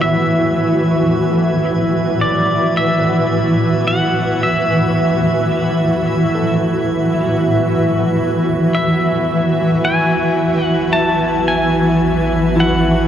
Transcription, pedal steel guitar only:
0.01 1.62 E5 loud
2.21 2.78 D5 medium
2.77 3.87 E5 loud
3.87 4.43 F#5 medium
4.43 6.56 E5 medium
8.75 9.84 E5 medium
9.85 10.63 G#5 medium
10.63 10.92 F#5 medium
10.93 11.48 A5 medium
11.48 12.60 G#5 medium
12.60 13.08 F#5 medium

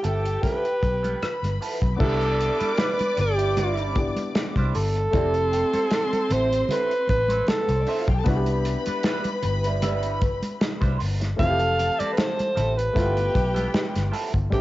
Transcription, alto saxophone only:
0.05 0.43 A4 medium
0.44 1.57 B4 medium
2.00 2.75 A4 loud
2.73 2.81 A#4 medium
2.79 3.18 B4 loud
3.21 3.94 G4 medium
4.75 6.34 A4 loud
6.33 6.65 C5 loud
6.65 6.72 C5 medium
6.71 7.09 B4 loud
7.09 7.46 B4 loud
7.49 8.05 A4 medium
11.39 12.01 F5 loud
12.00 12.11 D5 medium
12.13 12.19 B4 medium
12.17 12.79 C5 loud
12.77 14.13 B4 medium
14.53 14.61 G4 medium

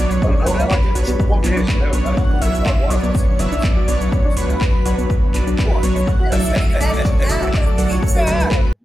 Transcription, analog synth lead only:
0.00 0.12 D5 loud
0.10 0.48 C#5 medium
0.46 1.44 B4 medium
1.68 1.79 B4 medium
1.93 2.19 C#5 loud
2.17 2.41 F#5 loud
2.42 2.92 E5 loud
2.90 3.16 D5 loud
3.15 3.41 C#5 loud
3.39 3.65 E5 loud
3.63 4.02 D5 medium
4.00 4.38 C#5 medium
4.37 5.34 B4 medium
5.59 5.85 B4 medium
5.83 6.09 C#5 loud
6.07 6.31 F#5 loud
6.32 6.77 E5 loud
6.81 7.03 D5 loud
7.05 7.31 C#5 loud
7.29 7.55 E5 loud
7.54 7.90 D5 loud
7.91 8.24 C#5 medium
8.27 8.73 B4 medium

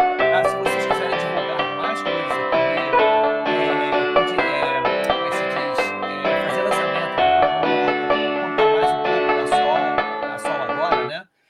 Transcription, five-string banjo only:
0.00 0.18 F#5 loud
0.20 0.44 E5 loud
0.45 0.66 D5 medium
0.66 0.91 C5 medium
0.91 1.55 A4 loud
1.12 1.58 G4 medium
1.37 2.01 G3 medium
1.59 2.73 G4 medium
1.83 2.29 C4 medium
2.06 2.72 G3 medium
2.30 2.95 C4 medium
2.52 2.99 E4 medium
2.77 2.99 G4 medium
2.99 3.44 A3 medium
3.23 3.69 D4 medium
3.46 4.12 A3 medium
3.70 3.91 D4 medium
3.92 4.16 D4 medium
4.16 4.37 D5 loud
4.38 4.62 C5 loud
4.62 4.86 B4 medium
4.85 5.10 A4 medium
5.10 5.55 G4 loud
5.32 5.98 C4 medium
5.56 6.21 G4 medium
5.78 6.24 C5 loud
6.02 6.67 C4 medium
6.25 6.91 E4 medium
6.49 6.94 G4 medium
6.71 7.18 C4 medium
6.96 7.18 G4 medium
7.18 7.84 A3 medium
7.42 7.63 D5 loud
7.63 7.89 B4 loud
7.88 8.11 A4 medium
8.10 8.33 D5 loud
8.36 8.58 D4 medium
8.58 9.98 A3 medium
8.82 9.28 F#4 medium
9.05 9.71 D4 medium
9.29 9.51 A4 medium
9.52 9.95 F#4 medium
9.76 10.21 D4 medium
9.98 10.22 A4 loud
10.22 10.44 D4 medium
10.45 10.68 D4 medium
10.69 11.11 D4 medium
10.92 11.11 A4 loud

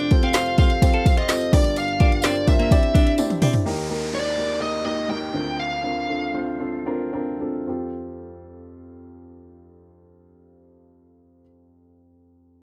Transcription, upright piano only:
0.00 1.49 F1 medium
0.00 1.49 F2 medium
0.00 0.11 C4 medium
0.00 0.11 F4 medium
0.00 0.11 G4 medium
0.00 0.12 A4 medium
0.00 0.12 C5 medium
0.11 0.31 C4 medium
0.11 0.31 F4 medium
0.11 0.31 G4 medium
0.11 0.31 A4 medium
0.11 0.31 C5 loud
0.34 0.54 C4 medium
0.34 0.54 F4 medium
0.34 0.55 G4 medium
0.34 0.55 A4 medium
0.34 0.55 C5 loud
0.58 0.78 C4 medium
0.58 0.78 F4 medium
0.58 0.78 G4 medium
0.58 0.78 A4 medium
0.58 0.78 C5 medium
0.82 1.02 C4 loud
0.82 1.02 F4 medium
0.82 1.02 G4 medium
0.82 1.02 A4 medium
0.82 1.02 C5 loud
1.06 1.25 C4 medium
1.06 1.25 F4 medium
1.06 1.26 G4 medium
1.06 1.26 A4 medium
1.06 1.26 C5 medium
1.29 1.49 C4 medium
1.29 1.49 F4 medium
1.29 1.49 G4 medium
1.29 1.49 A4 medium
1.29 1.49 C5 medium
1.53 2.67 G1 medium
1.53 2.67 G2 medium
1.53 1.92 D4 medium
1.53 1.92 F4 medium
1.53 1.92 G4 medium
1.53 1.92 A#4 medium
1.53 1.93 D5 medium
2.00 2.20 D4 medium
2.00 2.20 F4 medium
2.00 2.20 G4 medium
2.00 2.20 A#4 medium
2.00 2.20 D5 medium
2.23 2.43 D4 medium
2.23 2.43 F4 medium
2.23 2.44 G4 medium
2.23 2.44 A#4 medium
2.23 2.44 C5 medium
2.47 2.67 D4 medium
2.47 2.67 F4 medium
2.47 2.67 G4 medium
2.47 2.67 A#4 medium
2.47 2.67 C5 medium
2.71 3.62 C2 medium
2.71 3.62 C3 medium
2.71 2.91 D4 medium
2.71 2.91 E4 loud
2.71 2.91 G4 loud
2.71 2.91 C5 medium
2.71 2.91 D5 loud
2.94 3.14 D4 medium
2.94 3.14 E4 medium
2.94 3.14 G4 medium
2.94 3.15 C5 medium
2.94 3.15 D5 medium
3.18 3.38 D4 medium
3.18 3.38 E4 medium
3.18 3.38 G4 medium
3.18 3.38 C5 medium
3.18 3.38 D5 medium
3.42 3.62 D4 medium
3.42 3.62 E4 medium
3.42 3.62 G4 medium
3.42 3.62 C5 medium
3.42 3.62 D5 medium
3.65 5.30 D#2 medium
3.65 5.30 D#3 medium
3.65 3.85 A#3 medium
3.65 3.85 D#4 medium
3.65 3.86 G4 medium
3.65 3.86 A#4 loud
3.89 4.09 A#3 medium
3.89 4.09 D#4 medium
3.89 4.09 G4 medium
3.89 4.09 A#4 medium
4.13 4.33 A#3 medium
4.13 4.33 D#4 medium
4.13 4.33 G4 medium
4.13 4.33 C5 medium
4.37 4.57 A#3 medium
4.37 4.57 D#4 medium
4.37 4.57 G4 medium
4.37 4.57 A#4 medium
4.60 4.81 A#3 medium
4.60 4.81 D#4 medium
4.60 4.81 G4 medium
4.60 4.81 A#4 medium
4.85 5.05 A#3 medium
4.85 5.05 D#4 medium
4.85 5.05 G4 medium
4.85 5.05 A#4 medium
5.09 5.29 A#3 medium
5.09 5.29 D#4 medium
5.09 5.29 G4 medium
5.09 5.30 A#4 medium
5.33 7.36 D2 medium
5.33 7.36 D3 medium
5.33 5.75 C4 medium
5.33 5.75 D4 medium
5.33 5.75 F4 medium
5.33 5.75 A#4 medium
5.83 6.04 C4 medium
5.83 6.04 D4 medium
5.83 6.04 F4 medium
5.83 6.05 A#4 medium
6.09 6.30 C4 medium
6.09 6.30 D4 medium
6.09 6.30 F4 medium
6.09 6.30 A4 medium
6.34 6.56 C4 medium
6.34 6.56 D4 medium
6.34 6.56 F4 medium
6.34 6.56 C5 medium
6.60 6.82 C4 medium
6.60 6.82 D4 medium
6.60 6.82 F4 medium
6.60 6.82 A4 medium
6.86 7.08 C4 medium
6.86 7.08 D4 medium
6.86 7.09 F4 medium
6.86 7.09 A#4 medium
7.13 7.35 C4 medium
7.13 7.36 D4 medium
7.13 7.36 F4 medium
7.13 7.36 A#4 medium
7.40 7.63 C4 medium
7.40 7.63 D4 medium
7.40 7.63 F4 medium
7.40 7.63 A4 medium
7.66 11.41 F2 medium
7.66 11.39 C4 medium
7.66 11.40 F4 medium
7.66 11.41 G4 medium
7.66 11.42 A4 medium

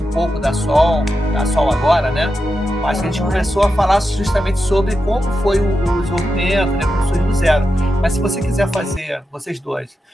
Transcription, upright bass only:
0.00 0.41 G#1 loud
0.44 0.90 G#1 medium
0.93 1.68 G#1 medium
1.71 2.96 G#1 loud
2.99 3.31 B1 medium
3.31 3.59 C#2 medium
3.62 3.78 B1 medium
3.95 4.23 G#1 medium
4.26 5.51 F#1 loud
5.54 6.00 F#1 medium
6.04 6.79 F#1 medium
6.82 8.07 F#1 loud
8.10 8.25 A#1 medium
8.41 8.70 A#1 medium

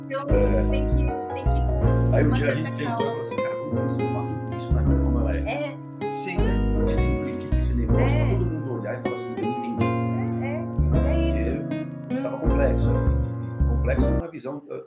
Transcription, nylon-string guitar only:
3.00 3.31 A#4 medium
3.31 3.35 B4 medium
3.38 3.92 C5 loud
3.99 4.52 G#4 medium
4.52 4.85 F4 medium
6.01 6.36 G#4 medium
6.39 6.95 A#4 medium
6.97 7.48 F#4 medium
7.52 7.62 D#4 medium
9.05 9.37 F#4 loud
9.37 9.42 G4 medium
9.43 9.78 G#4 loud
9.81 10.98 F4 loud
10.95 11.71 E4 medium
11.71 11.81 D#4 medium
12.10 13.57 C#4 medium

